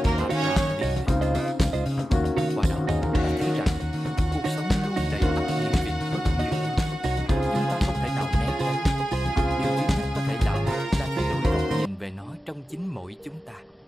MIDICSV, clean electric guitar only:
0, 0, Header, 1, 3, 480
1, 0, Start_track
1, 0, Tempo, 518135
1, 999, Time_signature, 4, 2, 24, 8
1, 10982, End_track
2, 0, Start_track
2, 0, Title_t, "Clean electric guitar"
2, 0, Program_c, 0, 27
2, 272, Note_on_c, 0, 66, 88
2, 278, Note_on_c, 0, 73, 100
2, 285, Note_on_c, 0, 77, 93
2, 396, Note_off_c, 0, 77, 0
2, 400, Note_off_c, 0, 73, 0
2, 471, Note_off_c, 0, 66, 0
2, 753, Note_on_c, 0, 66, 73
2, 761, Note_on_c, 0, 73, 91
2, 767, Note_on_c, 0, 75, 80
2, 877, Note_off_c, 0, 75, 0
2, 883, Note_off_c, 0, 73, 0
2, 950, Note_off_c, 0, 66, 0
2, 1123, Note_on_c, 0, 75, 77
2, 1131, Note_on_c, 0, 72, 77
2, 1136, Note_on_c, 0, 65, 73
2, 1230, Note_off_c, 0, 65, 0
2, 1241, Note_on_c, 0, 65, 72
2, 1242, Note_off_c, 0, 72, 0
2, 1245, Note_off_c, 0, 75, 0
2, 1253, Note_on_c, 0, 72, 91
2, 1256, Note_on_c, 0, 75, 81
2, 1356, Note_off_c, 0, 75, 0
2, 1365, Note_off_c, 0, 72, 0
2, 1396, Note_off_c, 0, 65, 0
2, 1604, Note_on_c, 0, 75, 87
2, 1610, Note_on_c, 0, 72, 76
2, 1617, Note_on_c, 0, 65, 58
2, 1712, Note_off_c, 0, 65, 0
2, 1715, Note_off_c, 0, 72, 0
2, 1723, Note_off_c, 0, 75, 0
2, 2191, Note_on_c, 0, 66, 88
2, 2195, Note_on_c, 0, 73, 90
2, 2204, Note_on_c, 0, 77, 95
2, 2313, Note_off_c, 0, 77, 0
2, 2315, Note_off_c, 0, 73, 0
2, 2388, Note_off_c, 0, 66, 0
2, 2663, Note_on_c, 0, 66, 88
2, 2671, Note_on_c, 0, 73, 83
2, 2676, Note_on_c, 0, 75, 96
2, 2788, Note_off_c, 0, 75, 0
2, 2800, Note_off_c, 0, 73, 0
2, 2864, Note_off_c, 0, 66, 0
2, 2902, Note_on_c, 0, 63, 82
2, 2910, Note_on_c, 0, 66, 86
2, 2915, Note_on_c, 0, 73, 96
2, 3103, Note_off_c, 0, 63, 0
2, 3107, Note_off_c, 0, 66, 0
2, 3110, Note_off_c, 0, 73, 0
2, 3146, Note_on_c, 0, 63, 62
2, 3148, Note_on_c, 0, 66, 72
2, 3159, Note_on_c, 0, 73, 78
2, 3268, Note_off_c, 0, 73, 0
2, 3277, Note_off_c, 0, 66, 0
2, 3279, Note_off_c, 0, 63, 0
2, 3279, Note_on_c, 0, 73, 63
2, 3288, Note_on_c, 0, 66, 59
2, 3290, Note_on_c, 0, 63, 56
2, 3389, Note_off_c, 0, 63, 0
2, 3393, Note_off_c, 0, 66, 0
2, 3395, Note_off_c, 0, 73, 0
2, 4114, Note_on_c, 0, 63, 81
2, 4117, Note_on_c, 0, 66, 77
2, 4127, Note_on_c, 0, 73, 100
2, 4237, Note_off_c, 0, 73, 0
2, 4244, Note_off_c, 0, 66, 0
2, 4309, Note_off_c, 0, 63, 0
2, 4596, Note_on_c, 0, 63, 80
2, 4603, Note_on_c, 0, 66, 76
2, 4607, Note_on_c, 0, 73, 89
2, 4716, Note_off_c, 0, 73, 0
2, 4723, Note_off_c, 0, 66, 0
2, 4791, Note_off_c, 0, 63, 0
2, 4832, Note_on_c, 0, 63, 75
2, 4838, Note_on_c, 0, 66, 84
2, 4844, Note_on_c, 0, 73, 78
2, 5028, Note_off_c, 0, 63, 0
2, 5032, Note_off_c, 0, 66, 0
2, 5035, Note_off_c, 0, 73, 0
2, 5066, Note_on_c, 0, 63, 59
2, 5072, Note_on_c, 0, 66, 72
2, 5083, Note_on_c, 0, 73, 78
2, 5183, Note_off_c, 0, 73, 0
2, 5188, Note_off_c, 0, 66, 0
2, 5194, Note_on_c, 0, 73, 67
2, 5195, Note_off_c, 0, 63, 0
2, 5199, Note_on_c, 0, 66, 67
2, 5206, Note_on_c, 0, 63, 50
2, 5297, Note_off_c, 0, 63, 0
2, 5305, Note_off_c, 0, 66, 0
2, 5308, Note_off_c, 0, 73, 0
2, 5923, Note_on_c, 0, 75, 64
2, 5929, Note_on_c, 0, 66, 58
2, 5932, Note_on_c, 0, 63, 55
2, 6021, Note_off_c, 0, 63, 0
2, 6027, Note_off_c, 0, 66, 0
2, 6032, Note_on_c, 0, 63, 79
2, 6038, Note_on_c, 0, 66, 90
2, 6041, Note_off_c, 0, 75, 0
2, 6044, Note_on_c, 0, 73, 94
2, 6162, Note_off_c, 0, 73, 0
2, 6168, Note_off_c, 0, 66, 0
2, 6229, Note_off_c, 0, 63, 0
2, 6521, Note_on_c, 0, 63, 77
2, 6530, Note_on_c, 0, 66, 85
2, 6535, Note_on_c, 0, 73, 91
2, 6636, Note_off_c, 0, 73, 0
2, 6647, Note_off_c, 0, 66, 0
2, 6714, Note_off_c, 0, 63, 0
2, 6758, Note_on_c, 0, 65, 77
2, 6761, Note_on_c, 0, 68, 90
2, 6773, Note_on_c, 0, 72, 84
2, 6953, Note_off_c, 0, 65, 0
2, 6954, Note_off_c, 0, 68, 0
2, 6960, Note_off_c, 0, 72, 0
2, 6996, Note_on_c, 0, 65, 76
2, 7004, Note_on_c, 0, 68, 76
2, 7009, Note_on_c, 0, 72, 86
2, 7105, Note_off_c, 0, 72, 0
2, 7114, Note_off_c, 0, 68, 0
2, 7116, Note_on_c, 0, 72, 65
2, 7123, Note_off_c, 0, 65, 0
2, 7125, Note_on_c, 0, 68, 59
2, 7134, Note_on_c, 0, 65, 51
2, 7222, Note_off_c, 0, 65, 0
2, 7229, Note_off_c, 0, 68, 0
2, 7233, Note_off_c, 0, 72, 0
2, 7856, Note_on_c, 0, 73, 59
2, 7861, Note_on_c, 0, 68, 50
2, 7867, Note_on_c, 0, 65, 54
2, 7947, Note_off_c, 0, 65, 0
2, 7957, Note_off_c, 0, 68, 0
2, 7958, Note_on_c, 0, 65, 89
2, 7968, Note_off_c, 0, 73, 0
2, 7968, Note_on_c, 0, 68, 94
2, 7972, Note_on_c, 0, 72, 106
2, 8080, Note_off_c, 0, 72, 0
2, 8093, Note_off_c, 0, 68, 0
2, 8154, Note_off_c, 0, 65, 0
2, 8445, Note_on_c, 0, 65, 78
2, 8457, Note_on_c, 0, 68, 92
2, 8458, Note_on_c, 0, 72, 101
2, 8567, Note_off_c, 0, 72, 0
2, 8576, Note_off_c, 0, 68, 0
2, 8637, Note_off_c, 0, 65, 0
2, 8683, Note_on_c, 0, 65, 82
2, 8692, Note_on_c, 0, 68, 77
2, 8696, Note_on_c, 0, 72, 79
2, 8876, Note_off_c, 0, 65, 0
2, 8881, Note_off_c, 0, 68, 0
2, 8883, Note_off_c, 0, 72, 0
2, 8924, Note_on_c, 0, 65, 63
2, 8936, Note_on_c, 0, 68, 66
2, 8939, Note_on_c, 0, 72, 70
2, 9044, Note_off_c, 0, 72, 0
2, 9054, Note_off_c, 0, 68, 0
2, 9056, Note_on_c, 0, 72, 62
2, 9057, Note_off_c, 0, 65, 0
2, 9065, Note_on_c, 0, 68, 54
2, 9068, Note_on_c, 0, 65, 52
2, 9158, Note_off_c, 0, 65, 0
2, 9166, Note_off_c, 0, 68, 0
2, 9167, Note_off_c, 0, 72, 0
2, 9765, Note_on_c, 0, 73, 57
2, 9774, Note_on_c, 0, 68, 47
2, 9780, Note_on_c, 0, 65, 45
2, 9869, Note_off_c, 0, 65, 0
2, 9873, Note_off_c, 0, 68, 0
2, 9880, Note_on_c, 0, 65, 72
2, 9884, Note_on_c, 0, 68, 80
2, 9890, Note_off_c, 0, 73, 0
2, 9894, Note_on_c, 0, 72, 73
2, 9992, Note_off_c, 0, 72, 0
2, 10004, Note_off_c, 0, 68, 0
2, 10076, Note_off_c, 0, 65, 0
2, 10349, Note_on_c, 0, 65, 80
2, 10361, Note_on_c, 0, 72, 84
2, 10362, Note_on_c, 0, 68, 84
2, 10479, Note_off_c, 0, 72, 0
2, 10489, Note_off_c, 0, 68, 0
2, 10550, Note_off_c, 0, 65, 0
2, 10601, Note_on_c, 0, 66, 77
2, 10609, Note_on_c, 0, 70, 88
2, 10613, Note_on_c, 0, 73, 88
2, 10796, Note_off_c, 0, 66, 0
2, 10801, Note_off_c, 0, 70, 0
2, 10802, Note_off_c, 0, 73, 0
2, 10841, Note_on_c, 0, 66, 71
2, 10847, Note_on_c, 0, 70, 72
2, 10856, Note_on_c, 0, 73, 81
2, 10954, Note_off_c, 0, 73, 0
2, 10964, Note_off_c, 0, 70, 0
2, 10971, Note_off_c, 0, 66, 0
2, 10982, End_track
3, 0, Start_track
3, 0, Title_t, "Muted clean electric guitar strokes"
3, 41, Note_on_c, 9, 29, 51
3, 133, Note_off_c, 9, 29, 0
3, 168, Note_on_c, 9, 29, 51
3, 261, Note_off_c, 9, 29, 0
3, 400, Note_on_c, 9, 29, 46
3, 493, Note_off_c, 9, 29, 0
3, 643, Note_on_c, 9, 29, 46
3, 735, Note_off_c, 9, 29, 0
3, 888, Note_on_c, 9, 29, 43
3, 981, Note_off_c, 9, 29, 0
3, 996, Note_on_c, 9, 29, 38
3, 1088, Note_off_c, 9, 29, 0
3, 1367, Note_on_c, 9, 29, 45
3, 1460, Note_off_c, 9, 29, 0
3, 1474, Note_on_c, 9, 29, 40
3, 1567, Note_off_c, 9, 29, 0
3, 1723, Note_on_c, 9, 29, 41
3, 1816, Note_off_c, 9, 29, 0
3, 1844, Note_on_c, 9, 29, 44
3, 1937, Note_off_c, 9, 29, 0
3, 1953, Note_on_c, 9, 29, 39
3, 2046, Note_off_c, 9, 29, 0
3, 2078, Note_on_c, 9, 29, 49
3, 2171, Note_off_c, 9, 29, 0
3, 2316, Note_on_c, 9, 29, 46
3, 2409, Note_off_c, 9, 29, 0
3, 2554, Note_on_c, 9, 29, 43
3, 2647, Note_off_c, 9, 29, 0
3, 2799, Note_on_c, 9, 29, 43
3, 2892, Note_off_c, 9, 29, 0
3, 3400, Note_on_c, 9, 29, 42
3, 3493, Note_off_c, 9, 29, 0
3, 3521, Note_on_c, 9, 29, 51
3, 3614, Note_off_c, 9, 29, 0
3, 3758, Note_on_c, 9, 29, 47
3, 3851, Note_off_c, 9, 29, 0
3, 3867, Note_on_c, 9, 29, 43
3, 3960, Note_off_c, 9, 29, 0
3, 3997, Note_on_c, 9, 29, 37
3, 4090, Note_off_c, 9, 29, 0
3, 4248, Note_on_c, 9, 29, 50
3, 4340, Note_off_c, 9, 29, 0
3, 4369, Note_on_c, 9, 29, 45
3, 4461, Note_off_c, 9, 29, 0
3, 4481, Note_on_c, 9, 29, 47
3, 4573, Note_off_c, 9, 29, 0
3, 4727, Note_on_c, 9, 29, 42
3, 4820, Note_off_c, 9, 29, 0
3, 5309, Note_on_c, 9, 29, 45
3, 5401, Note_off_c, 9, 29, 0
3, 5444, Note_on_c, 9, 29, 34
3, 5536, Note_off_c, 9, 29, 0
3, 5679, Note_on_c, 9, 29, 49
3, 5772, Note_off_c, 9, 29, 0
3, 5796, Note_on_c, 9, 29, 37
3, 5889, Note_off_c, 9, 29, 0
3, 6173, Note_on_c, 9, 29, 40
3, 6265, Note_off_c, 9, 29, 0
3, 6287, Note_on_c, 9, 29, 40
3, 6379, Note_off_c, 9, 29, 0
3, 6411, Note_on_c, 9, 29, 42
3, 6503, Note_off_c, 9, 29, 0
3, 6647, Note_on_c, 9, 29, 42
3, 6740, Note_off_c, 9, 29, 0
3, 7364, Note_on_c, 9, 29, 39
3, 7456, Note_off_c, 9, 29, 0
3, 7606, Note_on_c, 9, 29, 55
3, 7699, Note_off_c, 9, 29, 0
3, 7723, Note_on_c, 9, 29, 47
3, 7816, Note_off_c, 9, 29, 0
3, 8091, Note_on_c, 9, 29, 39
3, 8184, Note_off_c, 9, 29, 0
3, 8338, Note_on_c, 9, 29, 47
3, 8431, Note_off_c, 9, 29, 0
3, 8578, Note_on_c, 9, 29, 45
3, 8670, Note_off_c, 9, 29, 0
3, 9296, Note_on_c, 9, 29, 42
3, 9388, Note_off_c, 9, 29, 0
3, 9529, Note_on_c, 9, 29, 46
3, 9622, Note_off_c, 9, 29, 0
3, 9646, Note_on_c, 9, 29, 38
3, 9739, Note_off_c, 9, 29, 0
3, 10003, Note_on_c, 9, 29, 44
3, 10096, Note_off_c, 9, 29, 0
3, 10120, Note_on_c, 9, 29, 44
3, 10213, Note_off_c, 9, 29, 0
3, 10242, Note_on_c, 9, 29, 45
3, 10334, Note_off_c, 9, 29, 0
3, 10490, Note_on_c, 9, 29, 42
3, 10583, Note_off_c, 9, 29, 0
3, 10982, End_track
0, 0, End_of_file